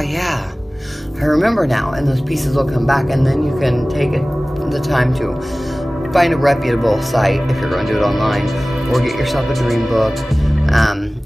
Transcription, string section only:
0, 0, Header, 1, 2, 480
1, 0, Start_track
1, 0, Tempo, 612245
1, 405, Time_signature, 4, 2, 24, 8
1, 8511, End_track
2, 0, Start_track
2, 0, Title_t, "String section"
2, 0, Program_c, 0, 48
2, 405, Note_on_c, 0, 50, 63
2, 684, Note_on_c, 0, 64, 60
2, 686, Note_on_c, 0, 60, 65
2, 1292, Note_on_c, 0, 66, 71
2, 2029, Note_on_c, 0, 74, 65
2, 4243, Note_on_c, 0, 48, 71
2, 4245, Note_off_c, 0, 50, 0
2, 4905, Note_on_c, 0, 71, 67
2, 5442, Note_off_c, 0, 66, 0
2, 8082, Note_on_c, 0, 50, 74
2, 8084, Note_off_c, 0, 48, 0
2, 8511, Note_off_c, 0, 50, 0
2, 8511, Note_off_c, 0, 60, 0
2, 8511, Note_off_c, 0, 64, 0
2, 8511, Note_off_c, 0, 71, 0
2, 8511, Note_off_c, 0, 74, 0
2, 8511, End_track
0, 0, End_of_file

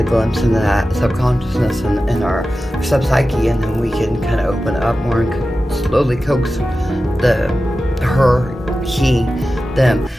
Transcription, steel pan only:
0, 0, Header, 1, 2, 480
1, 0, Start_track
1, 0, Key_signature, -6, "minor"
1, 0, Tempo, 594059
1, 1492, Time_signature, 4, 2, 24, 8
1, 8137, End_track
2, 0, Start_track
2, 0, Title_t, "Steel pan"
2, 0, Program_c, 0, 114
2, 292, Note_on_c, 0, 70, 72
2, 388, Note_off_c, 0, 70, 0
2, 411, Note_on_c, 0, 68, 78
2, 507, Note_off_c, 0, 68, 0
2, 531, Note_on_c, 0, 70, 80
2, 628, Note_off_c, 0, 70, 0
2, 772, Note_on_c, 0, 71, 74
2, 868, Note_off_c, 0, 71, 0
2, 1251, Note_on_c, 0, 71, 81
2, 1348, Note_off_c, 0, 71, 0
2, 1492, Note_on_c, 0, 68, 96
2, 1588, Note_off_c, 0, 68, 0
2, 1852, Note_on_c, 0, 70, 75
2, 1948, Note_off_c, 0, 70, 0
2, 2213, Note_on_c, 0, 68, 69
2, 2309, Note_off_c, 0, 68, 0
2, 2334, Note_on_c, 0, 68, 68
2, 2429, Note_off_c, 0, 68, 0
2, 2453, Note_on_c, 0, 71, 76
2, 2548, Note_off_c, 0, 71, 0
2, 2694, Note_on_c, 0, 68, 77
2, 2789, Note_off_c, 0, 68, 0
2, 3172, Note_on_c, 0, 68, 80
2, 3268, Note_off_c, 0, 68, 0
2, 3413, Note_on_c, 0, 65, 91
2, 3508, Note_off_c, 0, 65, 0
2, 3773, Note_on_c, 0, 68, 77
2, 3869, Note_off_c, 0, 68, 0
2, 4134, Note_on_c, 0, 70, 72
2, 4229, Note_off_c, 0, 70, 0
2, 4253, Note_on_c, 0, 68, 80
2, 4349, Note_off_c, 0, 68, 0
2, 4375, Note_on_c, 0, 70, 80
2, 4470, Note_off_c, 0, 70, 0
2, 4614, Note_on_c, 0, 70, 74
2, 4709, Note_off_c, 0, 70, 0
2, 5094, Note_on_c, 0, 70, 83
2, 5189, Note_off_c, 0, 70, 0
2, 5336, Note_on_c, 0, 66, 95
2, 5430, Note_off_c, 0, 66, 0
2, 5695, Note_on_c, 0, 68, 75
2, 5790, Note_off_c, 0, 68, 0
2, 6054, Note_on_c, 0, 70, 72
2, 6149, Note_off_c, 0, 70, 0
2, 6176, Note_on_c, 0, 68, 71
2, 6270, Note_off_c, 0, 68, 0
2, 6294, Note_on_c, 0, 70, 81
2, 6389, Note_off_c, 0, 70, 0
2, 6534, Note_on_c, 0, 70, 78
2, 6629, Note_off_c, 0, 70, 0
2, 7015, Note_on_c, 0, 66, 78
2, 7110, Note_off_c, 0, 66, 0
2, 7254, Note_on_c, 0, 66, 92
2, 7349, Note_off_c, 0, 66, 0
2, 7616, Note_on_c, 0, 68, 80
2, 7710, Note_off_c, 0, 68, 0
2, 7974, Note_on_c, 0, 70, 75
2, 8069, Note_off_c, 0, 70, 0
2, 8094, Note_on_c, 0, 68, 78
2, 8137, Note_off_c, 0, 68, 0
2, 8137, End_track
0, 0, End_of_file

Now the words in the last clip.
a glimpse into that subconsciousness and, and our, sub-psyche and then we can kind of open up more and slowly coax the her he them